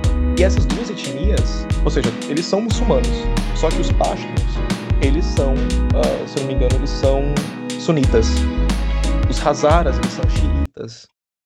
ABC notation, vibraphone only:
X:1
M:4/4
L:1/16
Q:"Swing 16ths" 1/4=90
K:G#m
V:1 name="Vibraphone"
[B,B]4 z2 [Cc] z4 z [B,B]2 z2 | [A,A]4 z2 [Cc] z8 z | [B,B]4 z2 [Cc] z4 z [B,B]2 z2 | [B,B]4 z2 [Cc] z8 z |]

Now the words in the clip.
E essas duas etnias, ou seja, eles são muçulmanos, só que os Pashtuns, eles são, uh, se eu não me engano, eles são sunitas. Os Hazaras, eles são xiitas.